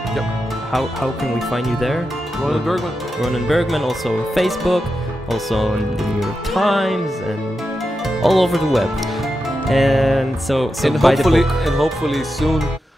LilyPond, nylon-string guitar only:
\new Staff \with { instrumentName = "Nylon-string guitar" } { \time 7/8 \tempo 4 = 131 a8 <e' a' cis''>8 <e' a' cis''>8 e8 <e' a' cis''>8 a8 <e' a' cis''>8 | d8 <d' f' a'>8 <d' f' a'>8 a8 <d' f' a'>8 d8 <d' f' a'>8 | a8 <e' a' cis''>8 <e' a' cis''>8 e8 <e' a' cis''>8 a8 <e' a' cis''>8 | e8 <e' gis' b'>8 <e' gis' b'>8 b,8 <e' gis' b'>8 e8 <e' gis' b'>8 |
a8 <e' a' e''>8 <e' a' e''>8 e8 <e' a' cis''>8 a8 <e' a' cis''>8 | d8 <d' f' a'>8 <d' f' a'>8 a8 <d' f' a'>8 d8 <d' f' a'>8 | a8 <e' a' cis''>8 <e' a' cis''>8 e8 <e' a' cis''>8 a8 <e' a' cis''>8 | e8 <e' gis' b'>8 <e' gis' b'>8 b,8 <e' gis' b'>8 e8 <e' gis' b'>8 | }